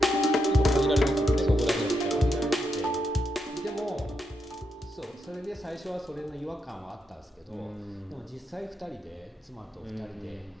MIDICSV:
0, 0, Header, 1, 3, 480
1, 0, Start_track
1, 0, Tempo, 416667
1, 1469, Time_signature, 4, 2, 24, 8
1, 11873, End_track
2, 0, Start_track
2, 0, Title_t, "Kalimba"
2, 0, Program_c, 0, 108
2, 29, Note_on_c, 0, 79, 98
2, 97, Note_off_c, 0, 79, 0
2, 151, Note_on_c, 0, 62, 100
2, 251, Note_off_c, 0, 62, 0
2, 271, Note_on_c, 0, 63, 97
2, 310, Note_off_c, 0, 63, 0
2, 391, Note_on_c, 0, 75, 72
2, 457, Note_off_c, 0, 75, 0
2, 512, Note_on_c, 0, 67, 78
2, 578, Note_off_c, 0, 67, 0
2, 752, Note_on_c, 0, 75, 72
2, 818, Note_off_c, 0, 75, 0
2, 870, Note_on_c, 0, 67, 104
2, 971, Note_off_c, 0, 67, 0
2, 990, Note_on_c, 0, 62, 99
2, 1030, Note_off_c, 0, 62, 0
2, 1230, Note_on_c, 0, 62, 104
2, 1331, Note_off_c, 0, 62, 0
2, 1350, Note_on_c, 0, 75, 80
2, 1417, Note_off_c, 0, 75, 0
2, 1469, Note_on_c, 0, 69, 79
2, 1510, Note_off_c, 0, 69, 0
2, 2070, Note_on_c, 0, 62, 100
2, 2171, Note_off_c, 0, 62, 0
2, 2190, Note_on_c, 0, 65, 92
2, 2230, Note_off_c, 0, 65, 0
2, 2310, Note_on_c, 0, 77, 69
2, 2377, Note_off_c, 0, 77, 0
2, 2430, Note_on_c, 0, 69, 76
2, 2497, Note_off_c, 0, 69, 0
2, 2790, Note_on_c, 0, 62, 103
2, 2857, Note_off_c, 0, 62, 0
2, 2909, Note_on_c, 0, 65, 80
2, 2950, Note_off_c, 0, 65, 0
2, 3030, Note_on_c, 0, 69, 74
2, 3131, Note_off_c, 0, 69, 0
2, 3270, Note_on_c, 0, 81, 102
2, 3337, Note_off_c, 0, 81, 0
2, 3390, Note_on_c, 0, 69, 77
2, 3430, Note_off_c, 0, 69, 0
2, 3989, Note_on_c, 0, 62, 100
2, 4090, Note_off_c, 0, 62, 0
2, 4109, Note_on_c, 0, 65, 95
2, 4150, Note_off_c, 0, 65, 0
2, 4230, Note_on_c, 0, 77, 71
2, 4297, Note_off_c, 0, 77, 0
2, 4351, Note_on_c, 0, 69, 79
2, 4417, Note_off_c, 0, 69, 0
2, 4711, Note_on_c, 0, 62, 99
2, 4777, Note_off_c, 0, 62, 0
2, 4831, Note_on_c, 0, 65, 84
2, 4871, Note_off_c, 0, 65, 0
2, 4952, Note_on_c, 0, 69, 73
2, 5051, Note_off_c, 0, 69, 0
2, 5190, Note_on_c, 0, 81, 100
2, 5257, Note_off_c, 0, 81, 0
2, 5312, Note_on_c, 0, 67, 78
2, 5351, Note_off_c, 0, 67, 0
2, 5910, Note_on_c, 0, 60, 99
2, 6011, Note_off_c, 0, 60, 0
2, 6031, Note_on_c, 0, 63, 95
2, 6071, Note_off_c, 0, 63, 0
2, 6151, Note_on_c, 0, 75, 70
2, 6218, Note_off_c, 0, 75, 0
2, 6273, Note_on_c, 0, 67, 76
2, 6338, Note_off_c, 0, 67, 0
2, 6631, Note_on_c, 0, 60, 107
2, 6698, Note_off_c, 0, 60, 0
2, 6751, Note_on_c, 0, 63, 81
2, 6790, Note_off_c, 0, 63, 0
2, 6871, Note_on_c, 0, 67, 72
2, 6971, Note_off_c, 0, 67, 0
2, 7112, Note_on_c, 0, 79, 103
2, 7178, Note_off_c, 0, 79, 0
2, 7231, Note_on_c, 0, 67, 78
2, 7271, Note_off_c, 0, 67, 0
2, 7831, Note_on_c, 0, 60, 96
2, 7931, Note_off_c, 0, 60, 0
2, 7951, Note_on_c, 0, 63, 92
2, 7991, Note_off_c, 0, 63, 0
2, 8072, Note_on_c, 0, 75, 72
2, 8138, Note_off_c, 0, 75, 0
2, 8191, Note_on_c, 0, 67, 76
2, 8258, Note_off_c, 0, 67, 0
2, 8433, Note_on_c, 0, 60, 74
2, 8532, Note_off_c, 0, 60, 0
2, 8553, Note_on_c, 0, 75, 80
2, 8652, Note_off_c, 0, 75, 0
2, 8672, Note_on_c, 0, 63, 83
2, 8711, Note_off_c, 0, 63, 0
2, 9031, Note_on_c, 0, 60, 76
2, 9131, Note_off_c, 0, 60, 0
2, 11873, End_track
3, 0, Start_track
3, 0, Title_t, "Drums"
3, 32, Note_on_c, 9, 38, 124
3, 32, Note_on_c, 9, 42, 64
3, 147, Note_off_c, 9, 38, 0
3, 147, Note_off_c, 9, 42, 0
3, 271, Note_on_c, 9, 42, 89
3, 386, Note_off_c, 9, 42, 0
3, 391, Note_on_c, 9, 42, 39
3, 391, Note_on_c, 9, 60, 70
3, 507, Note_off_c, 9, 42, 0
3, 507, Note_off_c, 9, 60, 0
3, 511, Note_on_c, 9, 42, 65
3, 626, Note_off_c, 9, 42, 0
3, 629, Note_on_c, 9, 36, 116
3, 630, Note_on_c, 9, 42, 38
3, 744, Note_off_c, 9, 36, 0
3, 746, Note_off_c, 9, 42, 0
3, 749, Note_on_c, 9, 36, 114
3, 750, Note_on_c, 9, 42, 86
3, 750, Note_on_c, 9, 60, 47
3, 780, Note_off_c, 9, 60, 0
3, 780, Note_on_c, 9, 60, 37
3, 790, Note_off_c, 9, 42, 0
3, 790, Note_on_c, 9, 42, 70
3, 810, Note_off_c, 9, 60, 0
3, 810, Note_on_c, 9, 60, 31
3, 830, Note_off_c, 9, 42, 0
3, 830, Note_on_c, 9, 42, 55
3, 840, Note_off_c, 9, 60, 0
3, 840, Note_on_c, 9, 60, 25
3, 864, Note_off_c, 9, 36, 0
3, 870, Note_off_c, 9, 42, 0
3, 870, Note_on_c, 9, 42, 46
3, 910, Note_off_c, 9, 42, 0
3, 910, Note_on_c, 9, 42, 36
3, 950, Note_off_c, 9, 42, 0
3, 950, Note_on_c, 9, 42, 30
3, 955, Note_off_c, 9, 60, 0
3, 1065, Note_off_c, 9, 42, 0
3, 1109, Note_on_c, 9, 36, 84
3, 1110, Note_on_c, 9, 42, 65
3, 1170, Note_on_c, 9, 60, 74
3, 1224, Note_off_c, 9, 36, 0
3, 1225, Note_off_c, 9, 42, 0
3, 1230, Note_on_c, 9, 42, 88
3, 1285, Note_off_c, 9, 60, 0
3, 1345, Note_off_c, 9, 42, 0
3, 1349, Note_on_c, 9, 42, 39
3, 1465, Note_off_c, 9, 42, 0
3, 1469, Note_on_c, 9, 36, 76
3, 1469, Note_on_c, 9, 42, 61
3, 1584, Note_off_c, 9, 36, 0
3, 1585, Note_off_c, 9, 42, 0
3, 1589, Note_on_c, 9, 42, 39
3, 1704, Note_off_c, 9, 42, 0
3, 1709, Note_on_c, 9, 36, 115
3, 1824, Note_off_c, 9, 36, 0
3, 1829, Note_on_c, 9, 42, 34
3, 1859, Note_off_c, 9, 42, 0
3, 1859, Note_on_c, 9, 42, 29
3, 1888, Note_off_c, 9, 42, 0
3, 1888, Note_on_c, 9, 42, 24
3, 1919, Note_off_c, 9, 42, 0
3, 1919, Note_on_c, 9, 42, 19
3, 1948, Note_off_c, 9, 42, 0
3, 1948, Note_on_c, 9, 38, 117
3, 1948, Note_on_c, 9, 42, 61
3, 2008, Note_off_c, 9, 42, 0
3, 2008, Note_on_c, 9, 42, 11
3, 2039, Note_off_c, 9, 42, 0
3, 2039, Note_on_c, 9, 42, 9
3, 2063, Note_off_c, 9, 38, 0
3, 2069, Note_off_c, 9, 42, 0
3, 2069, Note_on_c, 9, 42, 38
3, 2184, Note_off_c, 9, 42, 0
3, 2189, Note_on_c, 9, 42, 88
3, 2304, Note_off_c, 9, 42, 0
3, 2309, Note_on_c, 9, 42, 36
3, 2424, Note_off_c, 9, 42, 0
3, 2429, Note_on_c, 9, 42, 62
3, 2545, Note_off_c, 9, 42, 0
3, 2549, Note_on_c, 9, 36, 113
3, 2549, Note_on_c, 9, 42, 37
3, 2664, Note_off_c, 9, 36, 0
3, 2664, Note_off_c, 9, 42, 0
3, 2669, Note_on_c, 9, 42, 85
3, 2784, Note_off_c, 9, 42, 0
3, 2789, Note_on_c, 9, 42, 36
3, 2904, Note_off_c, 9, 42, 0
3, 2908, Note_on_c, 9, 38, 113
3, 2908, Note_on_c, 9, 42, 62
3, 3024, Note_off_c, 9, 38, 0
3, 3024, Note_off_c, 9, 42, 0
3, 3028, Note_on_c, 9, 42, 38
3, 3144, Note_off_c, 9, 42, 0
3, 3148, Note_on_c, 9, 42, 85
3, 3209, Note_off_c, 9, 42, 0
3, 3209, Note_on_c, 9, 42, 36
3, 3324, Note_off_c, 9, 42, 0
3, 3389, Note_on_c, 9, 42, 60
3, 3504, Note_off_c, 9, 42, 0
3, 3509, Note_on_c, 9, 42, 37
3, 3625, Note_off_c, 9, 42, 0
3, 3629, Note_on_c, 9, 36, 113
3, 3629, Note_on_c, 9, 42, 85
3, 3744, Note_off_c, 9, 36, 0
3, 3744, Note_off_c, 9, 42, 0
3, 3750, Note_on_c, 9, 42, 36
3, 3865, Note_off_c, 9, 42, 0
3, 3869, Note_on_c, 9, 38, 112
3, 3869, Note_on_c, 9, 42, 62
3, 3984, Note_off_c, 9, 38, 0
3, 3984, Note_off_c, 9, 42, 0
3, 3990, Note_on_c, 9, 42, 36
3, 4105, Note_off_c, 9, 42, 0
3, 4110, Note_on_c, 9, 42, 88
3, 4225, Note_off_c, 9, 42, 0
3, 4230, Note_on_c, 9, 42, 36
3, 4345, Note_off_c, 9, 42, 0
3, 4350, Note_on_c, 9, 42, 64
3, 4465, Note_off_c, 9, 42, 0
3, 4470, Note_on_c, 9, 42, 36
3, 4586, Note_off_c, 9, 42, 0
3, 4589, Note_on_c, 9, 36, 103
3, 4590, Note_on_c, 9, 42, 85
3, 4669, Note_off_c, 9, 36, 0
3, 4669, Note_on_c, 9, 36, 87
3, 4705, Note_off_c, 9, 42, 0
3, 4710, Note_on_c, 9, 42, 36
3, 4749, Note_off_c, 9, 36, 0
3, 4749, Note_on_c, 9, 36, 72
3, 4825, Note_off_c, 9, 42, 0
3, 4830, Note_on_c, 9, 38, 111
3, 4830, Note_on_c, 9, 42, 61
3, 4865, Note_off_c, 9, 36, 0
3, 4945, Note_off_c, 9, 38, 0
3, 4945, Note_off_c, 9, 42, 0
3, 4950, Note_on_c, 9, 36, 78
3, 4951, Note_on_c, 9, 42, 37
3, 5065, Note_off_c, 9, 36, 0
3, 5066, Note_off_c, 9, 42, 0
3, 5070, Note_on_c, 9, 42, 38
3, 5110, Note_off_c, 9, 42, 0
3, 5110, Note_on_c, 9, 42, 46
3, 5150, Note_off_c, 9, 42, 0
3, 5150, Note_on_c, 9, 42, 52
3, 5189, Note_off_c, 9, 42, 0
3, 5189, Note_on_c, 9, 42, 62
3, 5229, Note_off_c, 9, 42, 0
3, 5229, Note_on_c, 9, 42, 69
3, 5271, Note_off_c, 9, 42, 0
3, 5271, Note_on_c, 9, 42, 79
3, 5310, Note_off_c, 9, 42, 0
3, 5310, Note_on_c, 9, 36, 76
3, 5310, Note_on_c, 9, 42, 60
3, 5425, Note_off_c, 9, 36, 0
3, 5425, Note_off_c, 9, 42, 0
3, 5430, Note_on_c, 9, 42, 39
3, 5545, Note_off_c, 9, 42, 0
3, 5550, Note_on_c, 9, 36, 110
3, 5550, Note_on_c, 9, 42, 88
3, 5665, Note_off_c, 9, 36, 0
3, 5665, Note_off_c, 9, 42, 0
3, 5672, Note_on_c, 9, 42, 38
3, 5787, Note_off_c, 9, 42, 0
3, 5791, Note_on_c, 9, 38, 111
3, 5791, Note_on_c, 9, 42, 64
3, 5906, Note_off_c, 9, 38, 0
3, 5906, Note_off_c, 9, 42, 0
3, 5911, Note_on_c, 9, 42, 38
3, 6026, Note_off_c, 9, 42, 0
3, 6031, Note_on_c, 9, 42, 89
3, 6146, Note_off_c, 9, 42, 0
3, 6151, Note_on_c, 9, 42, 38
3, 6267, Note_off_c, 9, 42, 0
3, 6271, Note_on_c, 9, 42, 62
3, 6386, Note_off_c, 9, 42, 0
3, 6390, Note_on_c, 9, 36, 107
3, 6391, Note_on_c, 9, 42, 36
3, 6506, Note_off_c, 9, 36, 0
3, 6506, Note_off_c, 9, 42, 0
3, 6512, Note_on_c, 9, 42, 39
3, 6541, Note_off_c, 9, 42, 0
3, 6541, Note_on_c, 9, 42, 43
3, 6571, Note_off_c, 9, 42, 0
3, 6571, Note_on_c, 9, 42, 49
3, 6601, Note_off_c, 9, 42, 0
3, 6601, Note_on_c, 9, 42, 54
3, 6632, Note_off_c, 9, 42, 0
3, 6632, Note_on_c, 9, 42, 57
3, 6661, Note_off_c, 9, 42, 0
3, 6661, Note_on_c, 9, 42, 64
3, 6693, Note_off_c, 9, 42, 0
3, 6693, Note_on_c, 9, 42, 72
3, 6722, Note_off_c, 9, 42, 0
3, 6722, Note_on_c, 9, 42, 75
3, 6752, Note_on_c, 9, 38, 109
3, 6838, Note_off_c, 9, 42, 0
3, 6868, Note_off_c, 9, 38, 0
3, 6872, Note_on_c, 9, 42, 38
3, 6987, Note_off_c, 9, 42, 0
3, 6992, Note_on_c, 9, 42, 88
3, 7107, Note_off_c, 9, 42, 0
3, 7112, Note_on_c, 9, 42, 40
3, 7227, Note_off_c, 9, 42, 0
3, 7231, Note_on_c, 9, 36, 78
3, 7233, Note_on_c, 9, 42, 65
3, 7346, Note_off_c, 9, 36, 0
3, 7348, Note_off_c, 9, 42, 0
3, 7353, Note_on_c, 9, 42, 40
3, 7468, Note_off_c, 9, 42, 0
3, 7470, Note_on_c, 9, 36, 115
3, 7586, Note_off_c, 9, 36, 0
3, 7592, Note_on_c, 9, 42, 38
3, 7707, Note_off_c, 9, 42, 0
3, 7713, Note_on_c, 9, 38, 110
3, 7713, Note_on_c, 9, 42, 64
3, 7828, Note_off_c, 9, 38, 0
3, 7828, Note_off_c, 9, 42, 0
3, 7832, Note_on_c, 9, 42, 39
3, 7947, Note_off_c, 9, 42, 0
3, 7952, Note_on_c, 9, 42, 95
3, 8068, Note_off_c, 9, 42, 0
3, 8073, Note_on_c, 9, 42, 40
3, 8188, Note_off_c, 9, 42, 0
3, 8193, Note_on_c, 9, 42, 65
3, 8308, Note_off_c, 9, 42, 0
3, 8311, Note_on_c, 9, 36, 108
3, 8313, Note_on_c, 9, 42, 38
3, 8426, Note_off_c, 9, 36, 0
3, 8428, Note_off_c, 9, 42, 0
3, 8431, Note_on_c, 9, 36, 104
3, 8433, Note_on_c, 9, 42, 87
3, 8546, Note_off_c, 9, 36, 0
3, 8548, Note_off_c, 9, 42, 0
3, 8553, Note_on_c, 9, 42, 37
3, 8668, Note_off_c, 9, 42, 0
3, 8673, Note_on_c, 9, 38, 109
3, 8673, Note_on_c, 9, 42, 62
3, 8788, Note_off_c, 9, 38, 0
3, 8788, Note_off_c, 9, 42, 0
3, 8791, Note_on_c, 9, 36, 79
3, 8793, Note_on_c, 9, 42, 39
3, 8906, Note_off_c, 9, 36, 0
3, 8908, Note_off_c, 9, 42, 0
3, 8912, Note_on_c, 9, 42, 86
3, 8942, Note_off_c, 9, 42, 0
3, 8942, Note_on_c, 9, 42, 68
3, 8972, Note_off_c, 9, 42, 0
3, 8972, Note_on_c, 9, 42, 58
3, 9002, Note_off_c, 9, 42, 0
3, 9002, Note_on_c, 9, 42, 48
3, 9032, Note_off_c, 9, 42, 0
3, 9032, Note_on_c, 9, 42, 39
3, 9148, Note_off_c, 9, 42, 0
3, 11873, End_track
0, 0, End_of_file